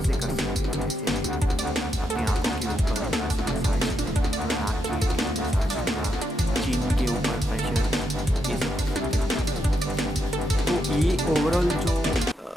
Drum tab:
RD |------------------------------------------------|------x-----------x-----------x-----------x-----|------x-----------x-----------x-----------x-----|------x-----------x-----------x-----------x-----|
HH |x-----x--x--x-----o-----x--x--x--x--x--x--x-----|x-----x--x--x-----x-----x--x--x--x--x--x--x-----|x-----x--x--x-----o-----x--x--x--x--x--x--x-----|x-----x--x--x-----x-----x--x--x--x--x--x--x-----|
TB |---x--x-----------x-----------x--------x--x--x--|---x--x-----------x-----------x-----------x--x--|---x--x-----------x-----------x--------x--x--x--|---x--x-----------x-----------x-----------x--x--|
SD |---o--------o--------o--o-----------o-----o-----|---o--------o--------------------o--o-----------|---o--------o--------o--o-----------o-----o-----|---o--------o--------------------o--o-----------|
BD |o-----------------o-----------------------------|o-----------------o-----------o-----------------|o-----------------o-----------o--------o--------|o-----------------o-----------o-----------------|

RD |------x-----------x-----------x-----------x-----|------x-----------x-----------x-----------x-----|------x-----------x-----------x-----------x-----|------x-----------x-----------x-----------x-----|
HH |x-----x--x--x-----o-----x--x--x--x--x--x--x-----|x-----x--x--x-----x-----x--x--x--x--x--x--x-----|x-----x--x--x-----o-----x--x--x--x--x--x--x-----|x-----x--x--x-----x-----x--x--x--x--x--x--x-----|
TB |---x--x-----------x-----------x--------x--x--x--|---x--x-----------x-----------x-----------x--x--|---x--x-----------x-----------x--------x--x--x--|---x--x-----------x-----------x-----------x--x--|
SD |---o--------o--------o--o-----------o-----o-----|---o--------o--------------------o--o-----------|---o--------o--------o--o-----------o-----o-----|---o--------o--------------------o--o-----------|
BD |o-----------------o-----------o--------o--------|o-----------------o-----------o-----------------|o-----------------o-----------o--------o--------|o-----------------o-----------o-----------------|

RD |------x-----------x-----------x-----------x-----|
HH |x-----x--x--x-----o-----x--x--x--x--x--x--x-----|
TB |---x--x-----------x-----------x--------x--x-----|
SD |---o--------o--------o--o-----------o---o---o---|
BD |o-----------------o-----------o--------o--------|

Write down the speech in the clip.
से कर सकते हो। जैसे अपनी आँखों के ऊपर थोड़ा सा मसाज थोड़ा नाक के इर्द गिर्द मसाज थोड़ा चीन के ऊपर प्रेशर ये सब कर सकते हो। तो ये ओवरऑल जो